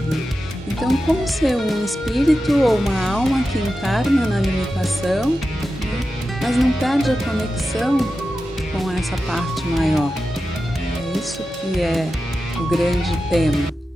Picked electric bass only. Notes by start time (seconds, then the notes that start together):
Already playing: A#1
0.11 B1
0.31 F#2
0.51 muted picked electric bass stroke
0.70 A#1
0.90 E2
1.10 A#1
1.29 C#2
2.08 B1
2.47 A#1
2.86 A#1
3.06 A#1
3.26 B1
3.45 F#2
3.66 muted picked electric bass stroke
3.85 A#1
4.05 E2
4.25 A#1
4.44 C#2
5.43 D#2
5.63 muted picked electric bass stroke
5.82 A#1
6.02 A#1
6.22 A#1
6.42 B1
6.61 F#2
6.82 muted picked electric bass stroke
7.01 A#1
7.21 E2
7.41 A#1
7.60 C#2
8.58 D#2
8.78 muted picked electric bass stroke
8.98 A#1
9.18 A#1
9.38 A#1
9.57 B1
9.77 F#2
9.98 muted picked electric bass stroke
10.17 A#1
10.36 E2
10.56 A#1
10.76 C#2
11.74 D#2
11.94 muted picked electric bass stroke
12.14 A#1
12.34 A#1
12.54 A#1
12.74 B1
12.93 F#2
13.14 muted picked electric bass stroke
13.33 A#1
13.53 E2